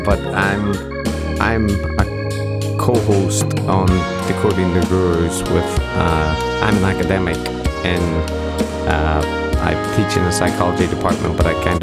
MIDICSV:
0, 0, Header, 1, 5, 480
1, 0, Start_track
1, 0, Tempo, 627615
1, 83, Time_signature, 6, 3, 24, 8
1, 9021, End_track
2, 0, Start_track
2, 0, Title_t, "Horn section"
2, 0, Program_c, 0, 61
2, 2982, Note_on_c, 0, 61, 114
2, 2982, Note_on_c, 0, 73, 124
2, 2985, Note_on_c, 0, 65, 90
2, 2986, Note_on_c, 0, 70, 87
2, 3199, Note_off_c, 0, 61, 0
2, 3199, Note_off_c, 0, 73, 0
2, 3210, Note_on_c, 0, 60, 95
2, 3210, Note_on_c, 0, 72, 104
2, 3450, Note_off_c, 0, 60, 0
2, 3450, Note_off_c, 0, 72, 0
2, 3451, Note_off_c, 0, 65, 0
2, 3456, Note_off_c, 0, 70, 0
2, 3460, Note_on_c, 0, 65, 69
2, 3465, Note_on_c, 0, 58, 80
2, 3465, Note_on_c, 0, 61, 68
2, 3465, Note_on_c, 0, 70, 87
2, 3938, Note_off_c, 0, 58, 0
2, 3938, Note_off_c, 0, 70, 0
2, 4145, Note_off_c, 0, 65, 0
2, 4148, Note_off_c, 0, 61, 0
2, 4168, Note_on_c, 0, 56, 93
2, 4168, Note_on_c, 0, 68, 101
2, 4393, Note_off_c, 0, 56, 0
2, 4393, Note_off_c, 0, 68, 0
2, 4423, Note_on_c, 0, 58, 113
2, 4423, Note_on_c, 0, 70, 123
2, 4425, Note_on_c, 0, 63, 92
2, 4427, Note_on_c, 0, 66, 92
2, 5588, Note_off_c, 0, 63, 0
2, 5589, Note_off_c, 0, 66, 0
2, 5617, Note_off_c, 0, 58, 0
2, 5617, Note_off_c, 0, 70, 0
2, 5855, Note_on_c, 0, 67, 93
2, 5857, Note_on_c, 0, 61, 117
2, 5857, Note_on_c, 0, 70, 81
2, 5857, Note_on_c, 0, 73, 127
2, 6077, Note_off_c, 0, 61, 0
2, 6077, Note_off_c, 0, 73, 0
2, 6085, Note_on_c, 0, 60, 95
2, 6085, Note_on_c, 0, 72, 104
2, 6303, Note_off_c, 0, 70, 0
2, 6312, Note_on_c, 0, 58, 78
2, 6312, Note_on_c, 0, 70, 85
2, 6328, Note_off_c, 0, 60, 0
2, 6328, Note_off_c, 0, 72, 0
2, 6331, Note_off_c, 0, 67, 0
2, 6341, Note_on_c, 0, 55, 65
2, 6341, Note_on_c, 0, 67, 71
2, 6344, Note_on_c, 0, 61, 72
2, 6801, Note_off_c, 0, 58, 0
2, 6801, Note_off_c, 0, 70, 0
2, 7025, Note_off_c, 0, 55, 0
2, 7025, Note_off_c, 0, 67, 0
2, 7026, Note_off_c, 0, 61, 0
2, 7051, Note_on_c, 0, 58, 99
2, 7051, Note_on_c, 0, 70, 108
2, 7274, Note_off_c, 0, 58, 0
2, 7274, Note_off_c, 0, 70, 0
2, 7295, Note_on_c, 0, 56, 103
2, 7295, Note_on_c, 0, 68, 112
2, 7297, Note_on_c, 0, 60, 85
2, 7302, Note_on_c, 0, 63, 92
2, 8460, Note_off_c, 0, 56, 0
2, 8460, Note_off_c, 0, 68, 0
2, 8461, Note_off_c, 0, 60, 0
2, 8463, Note_off_c, 0, 63, 0
2, 8738, Note_on_c, 0, 61, 101
2, 8738, Note_on_c, 0, 73, 110
2, 8742, Note_on_c, 0, 66, 88
2, 8747, Note_on_c, 0, 70, 79
2, 9021, Note_off_c, 0, 61, 0
2, 9021, Note_off_c, 0, 66, 0
2, 9021, Note_off_c, 0, 70, 0
2, 9021, Note_off_c, 0, 73, 0
2, 9021, End_track
3, 0, Start_track
3, 0, Title_t, "Tine electric piano"
3, 0, Program_c, 1, 4
3, 0, Control_c, 1, 64, 127
3, 0, Note_on_c, 1, 39, 57
3, 0, Note_on_c, 1, 51, 59
3, 0, Note_on_c, 1, 61, 67
3, 0, Note_on_c, 1, 63, 56
3, 0, Note_on_c, 1, 66, 60
3, 0, Note_on_c, 1, 68, 57
3, 0, Note_on_c, 1, 73, 64
3, 0, Note_on_c, 1, 75, 76
3, 74, Note_on_c, 1, 58, 61
3, 79, Note_off_c, 1, 61, 0
3, 79, Note_on_c, 1, 61, 62
3, 80, Note_on_c, 1, 65, 58
3, 82, Note_off_c, 1, 68, 0
3, 82, Note_on_c, 1, 68, 62
3, 83, Note_on_c, 1, 49, 55
3, 84, Note_on_c, 1, 37, 49
3, 85, Note_off_c, 1, 73, 0
3, 85, Note_on_c, 1, 73, 75
3, 92, Control_c, 1, 64, 0
3, 93, Note_off_c, 1, 75, 0
3, 96, Note_off_c, 1, 51, 0
3, 97, Note_off_c, 1, 39, 0
3, 97, Note_off_c, 1, 66, 0
3, 98, Note_off_c, 1, 63, 0
3, 220, Control_c, 1, 64, 127
3, 685, Note_off_c, 1, 58, 0
3, 687, Note_off_c, 1, 61, 0
3, 688, Note_off_c, 1, 65, 0
3, 689, Note_off_c, 1, 68, 0
3, 691, Note_off_c, 1, 73, 0
3, 774, Note_off_c, 1, 49, 0
3, 775, Note_off_c, 1, 37, 0
3, 798, Note_on_c, 1, 58, 62
3, 800, Note_on_c, 1, 63, 62
3, 801, Note_on_c, 1, 39, 70
3, 805, Note_on_c, 1, 51, 66
3, 805, Note_on_c, 1, 65, 64
3, 805, Note_on_c, 1, 67, 65
3, 807, Note_on_c, 1, 73, 77
3, 815, Control_c, 1, 64, 0
3, 943, Control_c, 1, 64, 127
3, 1408, Note_off_c, 1, 58, 0
3, 1409, Note_off_c, 1, 63, 0
3, 1411, Note_off_c, 1, 65, 0
3, 1412, Note_off_c, 1, 67, 0
3, 1413, Note_off_c, 1, 73, 0
3, 1494, Note_off_c, 1, 39, 0
3, 1496, Note_off_c, 1, 51, 0
3, 1520, Note_on_c, 1, 63, 81
3, 1529, Note_on_c, 1, 44, 63
3, 1529, Note_on_c, 1, 68, 69
3, 1533, Note_on_c, 1, 72, 69
3, 1538, Control_c, 1, 64, 0
3, 1580, Note_off_c, 1, 72, 0
3, 1582, Note_on_c, 1, 73, 87
3, 1647, Control_c, 1, 64, 127
3, 2129, Note_off_c, 1, 63, 0
3, 2134, Note_off_c, 1, 68, 0
3, 2160, Note_off_c, 1, 73, 0
3, 2219, Note_off_c, 1, 44, 0
3, 2232, Note_on_c, 1, 63, 83
3, 2236, Note_on_c, 1, 68, 75
3, 2237, Note_on_c, 1, 44, 74
3, 2242, Note_on_c, 1, 72, 94
3, 2258, Control_c, 1, 64, 0
3, 2383, Control_c, 1, 64, 127
3, 2846, Note_off_c, 1, 63, 0
3, 2848, Note_off_c, 1, 68, 0
3, 2851, Note_off_c, 1, 72, 0
3, 2933, Note_off_c, 1, 44, 0
3, 2962, Note_on_c, 1, 65, 64
3, 2966, Note_on_c, 1, 61, 65
3, 2968, Note_on_c, 1, 70, 57
3, 2970, Note_on_c, 1, 42, 54
3, 2971, Note_on_c, 1, 54, 60
3, 2974, Note_on_c, 1, 77, 79
3, 2979, Control_c, 1, 64, 0
3, 3095, Control_c, 1, 64, 127
3, 3572, Note_off_c, 1, 65, 0
3, 3573, Note_off_c, 1, 61, 0
3, 3574, Note_off_c, 1, 70, 0
3, 3576, Note_off_c, 1, 54, 0
3, 3577, Note_off_c, 1, 77, 0
3, 3684, Note_on_c, 1, 77, 60
3, 3687, Note_on_c, 1, 61, 71
3, 3693, Note_on_c, 1, 70, 67
3, 3694, Note_on_c, 1, 54, 63
3, 3698, Note_on_c, 1, 82, 85
3, 4293, Note_off_c, 1, 77, 0
3, 4294, Note_off_c, 1, 61, 0
3, 4297, Note_off_c, 1, 70, 0
3, 4298, Note_off_c, 1, 54, 0
3, 4300, Note_off_c, 1, 82, 0
3, 4381, Note_off_c, 1, 42, 0
3, 4410, Note_on_c, 1, 59, 66
3, 4410, Note_on_c, 1, 63, 60
3, 4416, Note_on_c, 1, 47, 54
3, 4416, Note_on_c, 1, 66, 69
3, 4417, Note_on_c, 1, 35, 63
3, 4418, Note_on_c, 1, 74, 68
3, 4421, Control_c, 1, 64, 0
3, 4464, Note_off_c, 1, 74, 0
3, 4472, Note_on_c, 1, 75, 75
3, 4567, Control_c, 1, 64, 127
3, 5016, Note_off_c, 1, 59, 0
3, 5016, Note_off_c, 1, 63, 0
3, 5019, Note_off_c, 1, 66, 0
3, 5047, Note_off_c, 1, 75, 0
3, 5124, Note_on_c, 1, 59, 95
3, 5129, Note_on_c, 1, 63, 78
3, 5130, Note_on_c, 1, 66, 80
3, 5133, Note_on_c, 1, 70, 78
3, 5139, Note_on_c, 1, 78, 95
3, 5733, Note_off_c, 1, 59, 0
3, 5735, Note_off_c, 1, 63, 0
3, 5736, Note_off_c, 1, 66, 0
3, 5737, Note_off_c, 1, 70, 0
3, 5740, Note_off_c, 1, 78, 0
3, 5823, Note_off_c, 1, 47, 0
3, 5824, Note_off_c, 1, 35, 0
3, 5846, Note_on_c, 1, 61, 75
3, 5853, Note_on_c, 1, 51, 57
3, 5854, Note_on_c, 1, 63, 70
3, 5854, Note_on_c, 1, 65, 55
3, 5855, Note_on_c, 1, 39, 52
3, 5858, Note_on_c, 1, 70, 65
3, 5860, Note_on_c, 1, 75, 89
3, 5862, Control_c, 1, 64, 0
3, 5902, Note_off_c, 1, 65, 0
3, 5903, Note_on_c, 1, 67, 67
3, 5980, Control_c, 1, 64, 127
3, 6453, Note_off_c, 1, 61, 0
3, 6457, Note_off_c, 1, 63, 0
3, 6459, Note_off_c, 1, 70, 0
3, 6460, Note_off_c, 1, 75, 0
3, 6482, Note_off_c, 1, 67, 0
3, 6567, Note_on_c, 1, 61, 73
3, 6571, Note_on_c, 1, 63, 69
3, 6574, Note_on_c, 1, 70, 64
3, 6575, Note_on_c, 1, 67, 71
3, 6579, Note_on_c, 1, 75, 86
3, 7173, Note_off_c, 1, 61, 0
3, 7175, Note_off_c, 1, 63, 0
3, 7177, Note_off_c, 1, 70, 0
3, 7178, Note_off_c, 1, 67, 0
3, 7179, Note_off_c, 1, 75, 0
3, 7260, Note_off_c, 1, 51, 0
3, 7261, Note_off_c, 1, 39, 0
3, 7274, Note_on_c, 1, 60, 77
3, 7276, Note_on_c, 1, 63, 73
3, 7279, Note_on_c, 1, 44, 56
3, 7279, Note_on_c, 1, 66, 68
3, 7284, Note_on_c, 1, 75, 87
3, 7286, Note_on_c, 1, 68, 68
3, 7300, Control_c, 1, 64, 0
3, 7455, Control_c, 1, 64, 127
3, 7886, Note_off_c, 1, 60, 0
3, 7887, Note_off_c, 1, 63, 0
3, 7889, Note_off_c, 1, 66, 0
3, 7891, Note_off_c, 1, 75, 0
3, 7892, Note_off_c, 1, 68, 0
3, 7992, Note_on_c, 1, 60, 82
3, 7998, Note_on_c, 1, 63, 80
3, 7999, Note_on_c, 1, 66, 86
3, 8002, Note_on_c, 1, 68, 82
3, 8003, Note_on_c, 1, 77, 94
3, 8604, Note_off_c, 1, 60, 0
3, 8607, Note_off_c, 1, 63, 0
3, 8608, Note_off_c, 1, 66, 0
3, 8609, Note_off_c, 1, 68, 0
3, 8610, Note_off_c, 1, 77, 0
3, 8691, Note_off_c, 1, 44, 0
3, 8717, Note_on_c, 1, 61, 68
3, 8718, Note_on_c, 1, 63, 66
3, 8721, Note_on_c, 1, 66, 66
3, 8722, Note_on_c, 1, 51, 52
3, 8723, Note_on_c, 1, 39, 64
3, 8725, Note_on_c, 1, 75, 85
3, 8729, Note_on_c, 1, 70, 66
3, 8737, Control_c, 1, 64, 0
3, 8867, Control_c, 1, 64, 127
3, 9021, Note_off_c, 1, 39, 0
3, 9021, Note_off_c, 1, 51, 0
3, 9021, Note_off_c, 1, 61, 0
3, 9021, Note_off_c, 1, 63, 0
3, 9021, Note_off_c, 1, 66, 0
3, 9021, Note_off_c, 1, 70, 0
3, 9021, Note_off_c, 1, 75, 0
3, 9021, End_track
4, 0, Start_track
4, 0, Title_t, "Tonewheel organ"
4, 0, Program_c, 2, 16
4, 0, Note_on_c, 2, 73, 78
4, 78, Note_on_c, 2, 49, 54
4, 83, Note_on_c, 2, 53, 44
4, 86, Note_off_c, 2, 73, 0
4, 86, Note_on_c, 2, 58, 56
4, 89, Note_on_c, 2, 70, 80
4, 204, Note_on_c, 2, 68, 83
4, 210, Note_off_c, 2, 70, 0
4, 326, Note_on_c, 2, 70, 85
4, 328, Note_off_c, 2, 68, 0
4, 400, Note_off_c, 2, 49, 0
4, 403, Note_off_c, 2, 53, 0
4, 405, Note_off_c, 2, 58, 0
4, 448, Note_on_c, 2, 68, 74
4, 449, Note_off_c, 2, 70, 0
4, 563, Note_on_c, 2, 70, 92
4, 570, Note_off_c, 2, 68, 0
4, 618, Note_off_c, 2, 70, 0
4, 694, Note_on_c, 2, 73, 88
4, 803, Note_on_c, 2, 51, 44
4, 811, Note_on_c, 2, 55, 46
4, 820, Note_on_c, 2, 61, 52
4, 1124, Note_off_c, 2, 51, 0
4, 1128, Note_off_c, 2, 55, 0
4, 1133, Note_off_c, 2, 61, 0
4, 1516, Note_on_c, 2, 44, 51
4, 1518, Note_on_c, 2, 61, 50
4, 1519, Note_on_c, 2, 51, 43
4, 1862, Note_off_c, 2, 73, 0
4, 2212, Note_off_c, 2, 44, 0
4, 2213, Note_off_c, 2, 61, 0
4, 2214, Note_off_c, 2, 51, 0
4, 2249, Note_on_c, 2, 44, 52
4, 2253, Note_on_c, 2, 51, 47
4, 2256, Note_on_c, 2, 60, 54
4, 2939, Note_off_c, 2, 44, 0
4, 2941, Note_off_c, 2, 51, 0
4, 2943, Note_off_c, 2, 60, 0
4, 2956, Note_on_c, 2, 54, 61
4, 2956, Note_on_c, 2, 70, 67
4, 2959, Note_on_c, 2, 61, 56
4, 2961, Note_on_c, 2, 58, 50
4, 2961, Note_on_c, 2, 65, 58
4, 4375, Note_off_c, 2, 54, 0
4, 4375, Note_off_c, 2, 70, 0
4, 4377, Note_off_c, 2, 61, 0
4, 4378, Note_off_c, 2, 58, 0
4, 4378, Note_off_c, 2, 65, 0
4, 4407, Note_on_c, 2, 70, 64
4, 4408, Note_on_c, 2, 54, 61
4, 4411, Note_on_c, 2, 59, 56
4, 4413, Note_on_c, 2, 63, 57
4, 5821, Note_off_c, 2, 54, 0
4, 5821, Note_off_c, 2, 70, 0
4, 5823, Note_off_c, 2, 59, 0
4, 5823, Note_off_c, 2, 63, 0
4, 5852, Note_on_c, 2, 63, 61
4, 5855, Note_on_c, 2, 55, 58
4, 5855, Note_on_c, 2, 58, 58
4, 5857, Note_on_c, 2, 70, 71
4, 5858, Note_on_c, 2, 61, 62
4, 7262, Note_off_c, 2, 63, 0
4, 7263, Note_off_c, 2, 55, 0
4, 7263, Note_off_c, 2, 58, 0
4, 7265, Note_off_c, 2, 61, 0
4, 7265, Note_off_c, 2, 70, 0
4, 7293, Note_on_c, 2, 68, 69
4, 7295, Note_on_c, 2, 56, 60
4, 7296, Note_on_c, 2, 60, 56
4, 7297, Note_on_c, 2, 63, 57
4, 7300, Note_on_c, 2, 54, 64
4, 8700, Note_off_c, 2, 68, 0
4, 8701, Note_off_c, 2, 56, 0
4, 8702, Note_off_c, 2, 60, 0
4, 8702, Note_off_c, 2, 63, 0
4, 8704, Note_off_c, 2, 54, 0
4, 8724, Note_on_c, 2, 53, 53
4, 8727, Note_on_c, 2, 70, 70
4, 8729, Note_on_c, 2, 58, 55
4, 8729, Note_on_c, 2, 61, 57
4, 8731, Note_on_c, 2, 63, 52
4, 8774, Note_on_c, 2, 54, 56
4, 8776, Note_off_c, 2, 53, 0
4, 9021, Note_off_c, 2, 54, 0
4, 9021, Note_off_c, 2, 58, 0
4, 9021, Note_off_c, 2, 61, 0
4, 9021, Note_off_c, 2, 63, 0
4, 9021, Note_off_c, 2, 70, 0
4, 9021, End_track
5, 0, Start_track
5, 0, Title_t, "Drums"
5, 81, Note_on_c, 9, 36, 101
5, 82, Note_on_c, 9, 42, 83
5, 84, Note_on_c, 9, 54, 51
5, 158, Note_off_c, 9, 36, 0
5, 159, Note_off_c, 9, 42, 0
5, 160, Note_off_c, 9, 54, 0
5, 319, Note_on_c, 9, 42, 46
5, 329, Note_on_c, 9, 54, 51
5, 339, Note_on_c, 9, 38, 36
5, 396, Note_off_c, 9, 42, 0
5, 406, Note_off_c, 9, 54, 0
5, 416, Note_off_c, 9, 38, 0
5, 558, Note_on_c, 9, 42, 72
5, 634, Note_off_c, 9, 42, 0
5, 803, Note_on_c, 9, 42, 82
5, 811, Note_on_c, 9, 38, 95
5, 812, Note_on_c, 9, 54, 76
5, 880, Note_off_c, 9, 42, 0
5, 888, Note_off_c, 9, 38, 0
5, 889, Note_off_c, 9, 54, 0
5, 1040, Note_on_c, 9, 42, 45
5, 1117, Note_off_c, 9, 42, 0
5, 1286, Note_on_c, 9, 54, 46
5, 1291, Note_on_c, 9, 42, 70
5, 1362, Note_off_c, 9, 54, 0
5, 1367, Note_off_c, 9, 42, 0
5, 1520, Note_on_c, 9, 42, 76
5, 1524, Note_on_c, 9, 36, 111
5, 1524, Note_on_c, 9, 54, 45
5, 1596, Note_off_c, 9, 42, 0
5, 1600, Note_off_c, 9, 36, 0
5, 1600, Note_off_c, 9, 54, 0
5, 1760, Note_on_c, 9, 42, 47
5, 1765, Note_on_c, 9, 54, 55
5, 1837, Note_off_c, 9, 42, 0
5, 1841, Note_off_c, 9, 54, 0
5, 1997, Note_on_c, 9, 42, 75
5, 2074, Note_off_c, 9, 42, 0
5, 2253, Note_on_c, 9, 54, 76
5, 2254, Note_on_c, 9, 38, 57
5, 2329, Note_off_c, 9, 54, 0
5, 2331, Note_off_c, 9, 38, 0
5, 2373, Note_on_c, 9, 38, 56
5, 2450, Note_off_c, 9, 38, 0
5, 2606, Note_on_c, 9, 47, 66
5, 2682, Note_off_c, 9, 47, 0
5, 2728, Note_on_c, 9, 54, 49
5, 2729, Note_on_c, 9, 45, 85
5, 2805, Note_off_c, 9, 54, 0
5, 2806, Note_off_c, 9, 45, 0
5, 2845, Note_on_c, 9, 43, 82
5, 2922, Note_off_c, 9, 43, 0
5, 2963, Note_on_c, 9, 49, 96
5, 2968, Note_on_c, 9, 36, 123
5, 2974, Note_on_c, 9, 54, 50
5, 3039, Note_off_c, 9, 49, 0
5, 3045, Note_off_c, 9, 36, 0
5, 3051, Note_off_c, 9, 54, 0
5, 3203, Note_on_c, 9, 51, 41
5, 3223, Note_on_c, 9, 38, 35
5, 3228, Note_on_c, 9, 54, 56
5, 3280, Note_off_c, 9, 51, 0
5, 3300, Note_off_c, 9, 38, 0
5, 3304, Note_off_c, 9, 54, 0
5, 3443, Note_on_c, 9, 51, 65
5, 3520, Note_off_c, 9, 51, 0
5, 3686, Note_on_c, 9, 51, 70
5, 3694, Note_on_c, 9, 38, 107
5, 3706, Note_on_c, 9, 54, 87
5, 3762, Note_off_c, 9, 51, 0
5, 3770, Note_off_c, 9, 38, 0
5, 3783, Note_off_c, 9, 54, 0
5, 3924, Note_on_c, 9, 51, 37
5, 4001, Note_off_c, 9, 51, 0
5, 4172, Note_on_c, 9, 51, 60
5, 4176, Note_on_c, 9, 54, 50
5, 4248, Note_off_c, 9, 51, 0
5, 4253, Note_off_c, 9, 54, 0
5, 4407, Note_on_c, 9, 51, 66
5, 4411, Note_on_c, 9, 36, 110
5, 4422, Note_on_c, 9, 54, 50
5, 4484, Note_off_c, 9, 51, 0
5, 4488, Note_off_c, 9, 36, 0
5, 4498, Note_off_c, 9, 54, 0
5, 4649, Note_on_c, 9, 51, 42
5, 4664, Note_on_c, 9, 54, 55
5, 4725, Note_off_c, 9, 51, 0
5, 4740, Note_off_c, 9, 54, 0
5, 4896, Note_on_c, 9, 51, 66
5, 4973, Note_off_c, 9, 51, 0
5, 5137, Note_on_c, 9, 51, 67
5, 5145, Note_on_c, 9, 38, 109
5, 5150, Note_on_c, 9, 54, 74
5, 5213, Note_off_c, 9, 51, 0
5, 5221, Note_off_c, 9, 38, 0
5, 5226, Note_off_c, 9, 54, 0
5, 5373, Note_on_c, 9, 51, 43
5, 5449, Note_off_c, 9, 51, 0
5, 5606, Note_on_c, 9, 54, 52
5, 5616, Note_on_c, 9, 51, 57
5, 5682, Note_off_c, 9, 54, 0
5, 5693, Note_off_c, 9, 51, 0
5, 5846, Note_on_c, 9, 54, 52
5, 5853, Note_on_c, 9, 51, 68
5, 5854, Note_on_c, 9, 36, 115
5, 5923, Note_off_c, 9, 54, 0
5, 5930, Note_off_c, 9, 36, 0
5, 5930, Note_off_c, 9, 51, 0
5, 6089, Note_on_c, 9, 51, 43
5, 6092, Note_on_c, 9, 54, 61
5, 6109, Note_on_c, 9, 38, 36
5, 6166, Note_off_c, 9, 51, 0
5, 6169, Note_off_c, 9, 54, 0
5, 6185, Note_off_c, 9, 38, 0
5, 6329, Note_on_c, 9, 51, 65
5, 6405, Note_off_c, 9, 51, 0
5, 6565, Note_on_c, 9, 54, 84
5, 6572, Note_on_c, 9, 51, 66
5, 6580, Note_on_c, 9, 38, 117
5, 6642, Note_off_c, 9, 54, 0
5, 6648, Note_off_c, 9, 51, 0
5, 6656, Note_off_c, 9, 38, 0
5, 6808, Note_on_c, 9, 51, 40
5, 6884, Note_off_c, 9, 51, 0
5, 7041, Note_on_c, 9, 54, 48
5, 7055, Note_on_c, 9, 51, 58
5, 7118, Note_off_c, 9, 54, 0
5, 7132, Note_off_c, 9, 51, 0
5, 7287, Note_on_c, 9, 51, 76
5, 7290, Note_on_c, 9, 36, 127
5, 7291, Note_on_c, 9, 54, 51
5, 7364, Note_off_c, 9, 51, 0
5, 7367, Note_off_c, 9, 36, 0
5, 7367, Note_off_c, 9, 54, 0
5, 7524, Note_on_c, 9, 51, 45
5, 7531, Note_on_c, 9, 54, 62
5, 7544, Note_on_c, 9, 38, 39
5, 7601, Note_off_c, 9, 51, 0
5, 7607, Note_off_c, 9, 54, 0
5, 7620, Note_off_c, 9, 38, 0
5, 7762, Note_on_c, 9, 51, 62
5, 7838, Note_off_c, 9, 51, 0
5, 8008, Note_on_c, 9, 54, 78
5, 8011, Note_on_c, 9, 38, 57
5, 8084, Note_off_c, 9, 54, 0
5, 8088, Note_off_c, 9, 38, 0
5, 8252, Note_on_c, 9, 38, 87
5, 8328, Note_off_c, 9, 38, 0
5, 8480, Note_on_c, 9, 54, 58
5, 8492, Note_on_c, 9, 38, 99
5, 8557, Note_off_c, 9, 54, 0
5, 8569, Note_off_c, 9, 38, 0
5, 8599, Note_on_c, 9, 43, 86
5, 8676, Note_off_c, 9, 43, 0
5, 8721, Note_on_c, 9, 54, 56
5, 8722, Note_on_c, 9, 51, 74
5, 8724, Note_on_c, 9, 36, 111
5, 8797, Note_off_c, 9, 54, 0
5, 8798, Note_off_c, 9, 51, 0
5, 8800, Note_off_c, 9, 36, 0
5, 8956, Note_on_c, 9, 51, 39
5, 8968, Note_on_c, 9, 54, 56
5, 8976, Note_on_c, 9, 38, 37
5, 9021, Note_off_c, 9, 38, 0
5, 9021, Note_off_c, 9, 51, 0
5, 9021, Note_off_c, 9, 54, 0
5, 9021, End_track
0, 0, End_of_file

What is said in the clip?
But I'm I'm a co-host on Decoding the Gurus with uh, I'm an academic and uh, I teach in a psychology department, but I kind